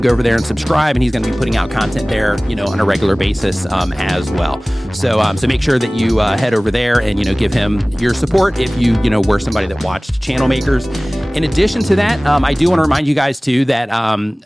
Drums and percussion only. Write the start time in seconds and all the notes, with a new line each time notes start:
0.09 kick, closed hi-hat
0.38 tambourine
0.66 snare, closed hi-hat
0.95 kick
1.13 snare, closed hi-hat
1.18 snare
1.24 snare, closed hi-hat
1.33 snare
1.42 closed hi-hat
1.52 kick, tambourine
1.81 snare, closed hi-hat
1.99 closed hi-hat
2.09 kick
2.38 kick, closed hi-hat
2.66 tambourine
2.95 snare, closed hi-hat
3.24 kick
3.42 closed hi-hat
3.52 closed hi-hat
3.70 closed hi-hat
3.81 kick, tambourine
3.99 closed hi-hat
4.09 snare, closed hi-hat
4.27 closed hi-hat
4.38 kick
4.66 kick, closed hi-hat
4.95 tambourine
5.13 closed hi-hat
5.24 snare, closed hi-hat
5.42 closed hi-hat
5.52 kick
5.70 snare, closed hi-hat
5.81 closed hi-hat
5.99 closed hi-hat
6.09 kick, tambourine
6.27 closed hi-hat
6.38 snare, closed hi-hat
6.56 closed hi-hat
6.66 kick
6.95 kick, closed hi-hat
7.24 tambourine
7.52 snare, closed hi-hat
7.81 kick
7.99 closed hi-hat
8.09 closed hi-hat
8.27 closed hi-hat
8.38 kick, tambourine
8.56 closed hi-hat
8.66 snare, closed hi-hat
8.84 closed hi-hat
8.95 kick
9.23 kick, closed hi-hat
9.52 tambourine
9.81 snare, closed hi-hat
10.09 kick
10.27 snare, closed hi-hat
10.38 closed hi-hat
10.56 closed hi-hat
10.61 tambourine
10.66 kick
10.84 closed hi-hat
10.95 snare, closed hi-hat
11.13 closed hi-hat
11.23 kick
11.52 kick, closed hi-hat
11.80 tambourine
12.09 snare, closed hi-hat
12.38 kick
12.56 closed hi-hat
12.66 closed hi-hat
12.84 closed hi-hat
12.95 kick, tambourine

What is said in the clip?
go over there and subscribe, and he's going to be putting out content there, you know, on a regular basis um, as well. So, um, so make sure that you uh, head over there and you know give him your support if you, you know, were somebody that watched Channel Makers. In addition to that, um, I do want to remind you guys too that um,